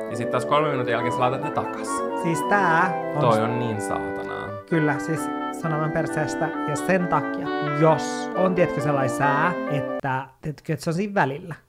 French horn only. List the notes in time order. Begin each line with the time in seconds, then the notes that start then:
Already playing: A3
0.11 B3
0.33 A3
0.55 D4
0.99 B3
1.11 G#3
1.22 B3
1.33 G#3
1.43 C4
1.54 A3
1.65 C4
1.76 A3
1.87 C#4
1.99 A#3
2.10 C#4
2.21 A#3
2.32 D3
2.43 F#3
2.55 D3
2.65 F#3
2.77 E3
3.25 A3
3.74 G3
4.71 D4
5.63 E4
6.53 D4
6.99 C#4
7.44 D4
7.88 B3
8.32 A3
8.78 D4
9.23 C4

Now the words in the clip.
Ja sit taas kolme minuutin jälkeen sä laitat ne takas. Siis tää on Toi on niin saatanaa. Kyllä, siis sanoman perseestä. Ja sen takia, jos on, tietkö sellainen sää, että, tiedätkö, että se on siinä välillä,